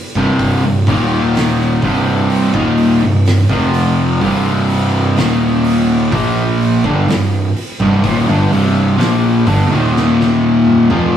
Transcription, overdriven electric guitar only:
0.17 0.63 C2 loud
0.17 0.63 G2 loud
0.17 0.63 C3 loud
0.65 0.88 C2 medium
0.65 0.88 G2 medium
0.88 1.82 D#2 loud
0.88 1.82 A#2 loud
0.88 1.83 D#3 loud
1.84 2.54 C2 medium
1.84 2.54 G2 loud
1.84 2.54 C3 loud
2.55 3.01 D#2 medium
2.55 3.01 A#2 medium
2.55 3.02 D#3 loud
3.04 3.41 C2 medium
3.04 3.42 G2 medium
3.51 4.21 F2 medium
3.51 4.21 C3 medium
3.51 4.21 F3 loud
4.22 5.16 C2 loud
4.22 5.16 G2 loud
4.22 5.17 C3 loud
5.18 6.12 D#2 loud
5.18 6.12 A#2 loud
5.18 6.12 D#3 loud
6.13 6.83 A#2 medium
6.13 6.83 F3 loud
6.13 6.84 A#3 loud
6.85 7.07 G2 medium
6.85 7.07 D3 medium
7.09 7.47 C2 medium
7.09 7.47 G2 medium
7.82 8.03 C2 medium
7.82 8.03 G2 loud
8.05 8.27 D#2 loud
8.05 8.27 A#2 loud
8.29 8.51 G2 medium
8.29 8.51 D3 medium
8.52 8.98 C2 medium
8.52 8.99 G2 loud
8.52 8.99 C3 loud
8.99 9.45 A#2 medium
8.99 9.45 F3 loud
8.99 9.46 A#3 loud
9.46 9.69 G2 medium
9.46 9.69 D3 loud
9.71 10.89 D#2 medium
9.71 10.89 A#2 medium
9.71 10.89 D#3 loud
10.90 11.16 F2 medium
10.90 11.16 C3 loud
10.90 11.16 F3 loud

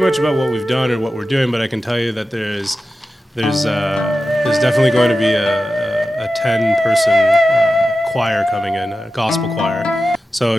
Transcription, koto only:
0.00 1.71 A2 medium
3.43 6.46 D3 medium
3.97 5.97 A3 soft
4.45 6.46 D4 soft
4.96 6.97 E4 soft
5.46 7.49 A4 soft
9.29 10.15 E3 medium
9.59 10.15 A#3 soft
9.85 10.15 E4 soft

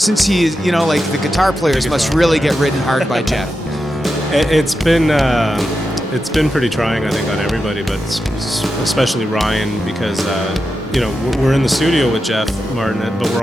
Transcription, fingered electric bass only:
0.20 0.34 G2 medium
0.58 1.45 G2 medium
1.73 2.89 D2 medium
3.28 3.42 D2 medium
3.66 4.53 D2 medium
4.81 5.97 A1 medium
6.35 6.49 D2 medium
6.73 7.60 D2 medium
7.87 9.04 A1 medium
9.41 9.56 F2 medium
9.79 10.66 F2 medium
10.95 12.11 C2 medium
12.48 12.63 G2 medium
12.86 13.40 G2 medium

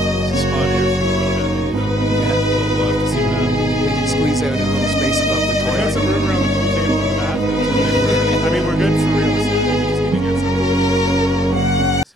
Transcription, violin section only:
0.00 0.29 D#5 loud
0.35 1.74 C#5 loud
1.75 3.11 B4 loud
3.13 4.53 G#4 loud
4.54 5.92 D#5 loud
5.95 7.31 C#5 loud
7.32 8.72 B4 loud
8.74 10.13 G#4 loud
10.15 11.55 A#4 loud
11.55 12.03 F#5 loud

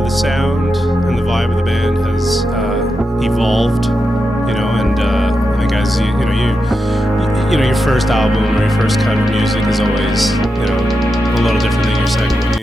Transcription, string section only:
0.00 2.96 F3 medium
0.00 2.96 C4 medium
0.00 2.96 G#4 medium
3.00 6.68 G#3 medium
3.00 12.58 A#3 medium
3.00 6.68 C#4 medium
6.72 12.58 G#3 medium
6.72 10.40 C4 medium
10.44 12.58 C#4 medium

